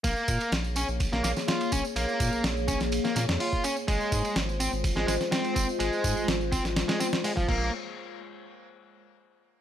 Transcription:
<<
  \new Staff \with { instrumentName = "Analog synth pad" } { \time 4/4 \key bes \minor \tempo 4 = 125 <bes aes' des''>1~ | <bes aes' des''>1 | <aes f' c''>1~ | <aes f' c''>2.~ <aes f' c''>8 r8 |
r1 | }
  \new Staff \with { instrumentName = "Distorted electric guitar" } { \time 4/4 \key bes \minor bes4 r8 des'16 r8 bes16 bes16 r16 f'8 des'16 r16 | bes4 r8 des'16 r8 bes16 bes16 r16 f'8 des'16 r16 | aes4 r8 c'16 r8 aes16 aes16 r16 c'8 c'16 r16 | aes4 r8 c'16 r8 aes16 c'16 r16 aes16 f16 bes8 |
r1 | }
  \new Staff \with { instrumentName = "Sub bass" } { \clef bass \time 4/4 \key bes \minor bes,,16 r16 bes,16 r16 bes,,8. bes,,8 bes,,16 bes,,16 r8. bes,,16 r16 | bes,,16 r16 bes,16 bes,,16 bes,,8. bes,,8 r16 bes,16 f,16 r4 | aes,,16 r16 aes,16 r16 aes,,8. aes,,8 aes,,16 aes,,16 r8. aes,,16 r16 | aes,,16 r16 aes,16 aes,,16 aes,,8. aes,,8 r4 aes,,16 bes,,8 |
r1 | }
  \new DrumStaff \with { instrumentName = "Drums" } \drummode { \time 4/4 <bd cymr tamb>16 tamb16 <bd cymr tamb>16 <cymr tamb>16 <cymr sn tamb>16 tamb16 <cymr tamb>16 tamb16 <bd cymr tamb>16 <sn tamb>16 <cymr sn tamb>16 <sn tamb>16 <cymr sn tamb>16 <cymr tamb>16 <bd cymr tamb>16 tamb16 | <cymr tamb>16 tamb16 <bd cymr tamb>16 tamb16 <cymr sn tamb>16 tamb16 <bd cymr tamb>16 <sn tamb>16 <cymr tamb>16 <sn tamb>16 <cymr sn tamb>16 <sn tamb>16 <hho tamb>16 <bd tamb>16 <cymr tamb>16 tamb16 | <bd cymr tamb>16 tamb16 <bd cymr tamb>16 <cymr tamb>16 <cymr sn tamb>16 tamb16 <cymr tamb>16 tamb16 <bd cymr tamb>16 <sn tamb>16 <cymr sn tamb>16 <sn tamb>16 <cymr sn tamb>16 <cymr tamb>16 <bd cymr tamb>16 tamb16 | <cymr tamb>16 tamb16 <bd cymr tamb>16 tamb16 <cymr sn tamb>16 tamb16 <bd cymr tamb>16 <sn tamb>16 <cymr sn tamb>16 <cymr sn tamb>16 <cymr sn tamb>16 <sn tamb>16 <hho tamb>16 <bd tamb>16 <cymc bd>8 |
r4 r4 r4 r4 | }
>>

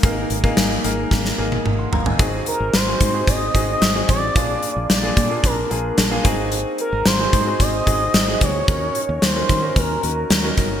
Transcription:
<<
  \new Staff \with { instrumentName = "Analog synth lead" } { \time 4/4 \key aes \mixolydian \tempo 4 = 111 r1 | r8 bes'8 c''4 ees''4. d''8~ | d''4 d''4 bes'4. r8 | r8 bes'8 c''4 ees''4. des''8~ |
des''4 c''4 bes'4. r8 | }
  \new Staff \with { instrumentName = "Grand piano" } { \time 4/4 \key aes \mixolydian << { r2. r16 <ges'' c'''>16 <f'' bes''>16 <ees'' aes''>16~ | <ees'' aes''>16 r2. r8. | r1 | r1 |
r1 | } \\ { <bes ees' aes' bes'>8 r16 <bes ees' aes' bes'>8 r16 <bes ees' aes' bes'>8. r16 <bes ees' aes' bes'>4~ <bes ees' aes' bes'>16 r16 | <c' ees' ges' aes'>4 r16 <c' ees' ges' aes'>8 <c' ees' ges' aes'>8 r16 <c' ees' ges' aes'>8 r16 <c' ees' ges' aes'>8 r16 | <bes d' f' aes'>4 r16 <bes d' f' aes'>8 <bes d' f' aes'>8 r16 <bes d' f' aes'>8 r16 <bes d' f' aes'>16 <c' ees' ges' aes'>8~ | <c' ees' ges' aes'>4 r16 <c' ees' ges' aes'>8 <c' ees' ges' aes'>8 r16 <c' ees' ges' aes'>8 r16 <c' ees' ges' aes'>8 r16 |
<des' ees' ges' bes'>4 r16 <des' ees' ges' bes'>8 <des' ees' ges' bes'>8 r16 <des' ees' ges' bes'>8 r16 <des' ees' ges' bes'>8 r16 | } >> }
  \new Staff \with { instrumentName = "String machine" } { \time 4/4 \key aes \mixolydian <aes ees' bes'>1 | r1 | r1 | r1 |
r1 | }
  \new Staff \with { instrumentName = "Fingered electric bass" } { \clef bass \time 4/4 \key aes \mixolydian aes,,8 aes,,8 aes,,8 aes,,8 aes,,8 aes,,8 aes,,8 g,,8 | aes,,8 r16 aes,,16 aes,,8 aes,8 aes,,8 aes,,8 aes,,8 a,,8 | bes,,8 r16 bes,,16 bes,,8 bes,8 bes,,8 bes,,8 bes,,8 aes,,8~ | aes,,8 r16 aes,,16 aes,,8 aes,8 aes,,8 aes,,8 aes,,8 d,8 |
ees,8 r16 ees,16 ees,8 ees8 ees,8 ees,8 ees,8 g,,8 | }
  \new DrumStaff \with { instrumentName = "Drums" } \drummode { \time 4/4 <hh bd>8 hh16 bd16 <hh sn>8 hh8 <bd sn>16 sn8 tommh16 toml8 tomfh16 tomfh16 | <hh bd>8 hh8 <hh sn>8 <hh bd>8 <hh bd>8 <hh bd>8 <hh sn>8 <hh bd>8 | <hh bd>8 hh8 <hh sn>8 <hh bd>8 <hh bd>8 hh8 <hh sn>8 <hh bd>8 | hh8 hh8 <hh sn>8 <hh bd>8 <hh bd>8 <hh bd>8 <hh sn>8 <hh bd>8 |
<hh bd>8 hh8 <hh sn>8 <hh bd>8 <hh bd>8 hh8 <hh sn>8 <hh bd>8 | }
>>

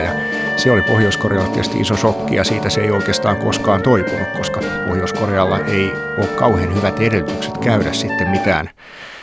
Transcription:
<<
  \new Staff \with { instrumentName = "Clarinet" } { \time 4/4 \tempo 4 = 112 d''2.~ d''8 r8 | r4 \tuplet 3/2 { a'8 bes'8 c''8 d''4 a'8 bes'8 c''8 d''8 } | c''8 bes'8 \tuplet 3/2 { a'4 g'8 } bes'4. a'8~ | \tuplet 3/2 { a'8 g'8 a'8~ } a'8 r4. \tuplet 3/2 { a''8 g''8 fis''8 } | }
  \new Staff \with { instrumentName = "Hammered dulcimer" } { \time 4/4 r8 <a d'>16 <fis a d'>16 r8 <fis a d'>16 r8. <fis a d'>16 r8. <a c'>16 <fis a d'>16 | r8 <fis a d'>16 r8. <fis a d'>16 r8. <fis a d'>16 r8. <fis a c'>16 r16 | r8 <g bes d'>16 r8. <g bes c'>16 r8. <g bes d'>16 r8. <g bes d'>16 r16 | r8 <fis a d'>16 r8. <fis a d'>16 r8. <fis a d'>16 r8. <fis a d'>16 r16 | }
  \new Staff \with { instrumentName = "Double bass" } { \clef bass \time 4/4 d,8 d,4. a,,2 | d,8 d,4. a,,2 | g,,8 g,,4. d,2 | d,8 d,4. a,,2 | }
  \new DrumStaff \with { instrumentName = "Drums" } \drummode { \time 4/4 <bd sn>8 sn16 sn16 <bd sn>8 sn16 sn16 <bd sn>8 sn16 sn16 <bd sn>8 sn16 sn16 | <bd sn>8 sn16 sn16 bd8 sn8 bd8 sn8 bd8 sn8 | bd8 sn8 bd8 sn8 bd8 sn8 <bd sn>8 sn8 | bd16 sn16 sn8 bd8 sn8 bd8 sn8 <bd sn>8 sn16 sn16 | }
>>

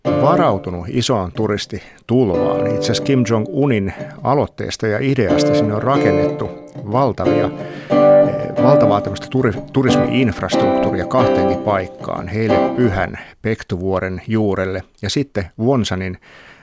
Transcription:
\new Staff \with { instrumentName = "Steel-string acoustic guitar" } { \clef bass \time 4/4 \key d \dorian \tempo 4 = 92 <d f d' f' a'>8 <d f>8 r4 <d f>8 r4 <g, d g b d' b'>8~ | <g, d g b d' b'>8 <g, d g>8 r4 <g, d g>8 r4. | <d f d' f' a'>8 d16 <d f>16 <d f d' f' a'>8 <d f>16 <d f>8 <d f>16 <d f>8 <d f d' f' a'>16 <d f>16 <g, d g>16 <g, d g>16 | <g, d g b d' g'>8 <g, d g>16 <g, d g>16 <g, d g b d' g'>8 <g, d g>16 <g, d g>8 <g, d g>16 <g, d g>8 <g, d g b d' g'>16 g,16 <g, d g>16 <g, d g>16 |
<g, e g c' e' g'>8 <g, e g>16 <g, e g>16 <g, e g c' e' g'>8 <g, e g>16 <g, e g>8 <g, e g>16 <g, e g>8 <g, e g c' e' g'>16 <g, e g>16 <g, e g>16 <g, e g>16 | }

